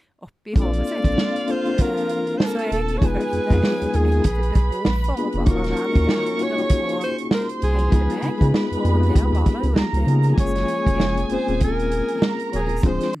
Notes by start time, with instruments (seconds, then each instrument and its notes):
0.53 sub bass A#1, reed electric piano A#3 C4 D4 F4 A4, violin section F4 F5, kick, closed hi-hat
0.61 alto saxophone D5
0.73 closed hi-hat
0.87 closed hi-hat
1.03 sub bass A1, reed electric piano A#3 C4 D4 F4 A4, kick, closed hi-hat
1.18 snare
1.36 closed hi-hat
1.46 reed electric piano A#3 C4 D4 F4 A4, closed hi-hat
1.51 alto saxophone C5
1.65 reed electric piano A#3 C4 D4 F4 A#4, closed hi-hat
1.75 reed electric piano C5, closed hi-hat
1.79 alto saxophone A#4, kick
1.97 closed hi-hat
2.09 closed hi-hat
2.27 closed hi-hat
2.38 violin section A4 A5, alto saxophone C5, snare
2.46 alto saxophone A#4
2.57 alto saxophone A4, closed hi-hat
2.65 alto saxophone A#4
2.72 sub bass D#1, alto saxophone A4, closed hi-hat
2.88 closed hi-hat
2.98 reed electric piano G#3 B3 D#4, violin section G#4 G#5, alto saxophone C#5, kick
3.02 sub bass F1, reed electric piano F4 G#4, alto saxophone B4, closed hi-hat
3.20 closed hi-hat
3.33 sub bass F2, closed hi-hat
3.48 sub bass F2, reed electric piano G#3 B3 D#4 F4 G#4, kick, closed hi-hat
3.63 snare
3.81 sub bass D#2, closed hi-hat
3.92 sub bass D#2, reed electric piano G#3 B3 D#4 F4 A#4, alto saxophone G#4, closed hi-hat
4.09 reed electric piano G#3 B3 D#4 F4 G#4, closed hi-hat
4.24 sub bass A#1, violin section B4 B5, kick, closed hi-hat
4.43 closed hi-hat
4.55 sub bass B1, kick, closed hi-hat
4.72 closed hi-hat
4.85 sub bass A#1, snare
5.04 closed hi-hat
5.15 reed electric piano A#3 B3 D4 F4 G#4, closed hi-hat
5.33 sub bass F1, closed hi-hat
5.45 sub bass D#1, reed electric piano A#3 C#4 D#4 F4 F#4, violin section C#4 C#6, kick, closed hi-hat
5.51 alto saxophone A#4
5.64 snare, closed hi-hat
5.77 closed hi-hat
5.93 sub bass D#2, reed electric piano A#3 C#4 D#4 F4, kick, closed hi-hat
5.97 reed electric piano F#4
6.09 snare
6.26 closed hi-hat
6.36 reed electric piano A#3 C#4 D#4 F4 F#4, closed hi-hat
6.43 alto saxophone C#5
6.55 reed electric piano A#3 C#4 D#4 F4 F#4, closed hi-hat
6.65 reed electric piano G#4
6.69 kick, closed hi-hat
6.89 closed hi-hat
7.01 alto saxophone C5, closed hi-hat
7.18 closed hi-hat
7.31 alto saxophone A#4, violin section C5 C6, snare
7.49 closed hi-hat
7.62 sub bass C2, alto saxophone G#4, closed hi-hat
7.79 closed hi-hat
7.89 sub bass C#2, reed electric piano G#3 B3 D#4 F4 G#4, violin section B4 B5, kick, closed hi-hat
8.10 closed hi-hat
8.22 sub bass C#3, closed hi-hat
8.38 sub bass C#3, reed electric piano G#3 B3 D#4 F4, kick
8.42 reed electric piano G#4, closed hi-hat
8.54 snare
8.71 sub bass F2, closed hi-hat
8.82 sub bass F2, reed electric piano A#3 B3 D#4 F4 G#4, closed hi-hat
8.98 reed electric piano G#3 B3 D#4 F4 G4
9.03 closed hi-hat
9.09 reed electric piano G#4
9.15 sub bass C#2, kick, closed hi-hat
9.33 sub bass D#2, closed hi-hat
9.46 kick, closed hi-hat
9.63 sub bass C#2, closed hi-hat
9.76 sub bass C#2, violin section A#4 A#5, snare
9.93 sub bass C#2, closed hi-hat
10.04 sub bass C#3, reed electric piano A#3 B3 D#4 F4 G#4, closed hi-hat
10.24 closed hi-hat
10.35 sub bass F#1, reed electric piano G#3 A#3 C#4 F4 G#4, violin section G#4 G#5, kick, closed hi-hat
10.40 alto saxophone C#5
10.55 snare, closed hi-hat
10.68 closed hi-hat
10.85 sub bass F1, reed electric piano G#3 A#3 C#4 F4 G#4, kick, closed hi-hat
11.00 snare
11.17 closed hi-hat
11.29 sub bass D#1, reed electric piano A#3 C4 C#4 F4 G#4, alto saxophone C5, closed hi-hat
11.47 sub bass D#1, reed electric piano A#3 C4 C#4 F4 G#4, closed hi-hat
11.60 alto saxophone A#4, kick, closed hi-hat
11.79 closed hi-hat
11.92 closed hi-hat
12.08 closed hi-hat
12.21 violin section A#4 A#5, snare
12.40 closed hi-hat
12.53 sub bass D#1, alto saxophone G#4, closed hi-hat
12.69 closed hi-hat
12.82 sub bass D1, reed electric piano G#3 C4 D4 F4 G#4, violin section C5 C6, kick, closed hi-hat
12.88 alto saxophone C5
13.01 snare, closed hi-hat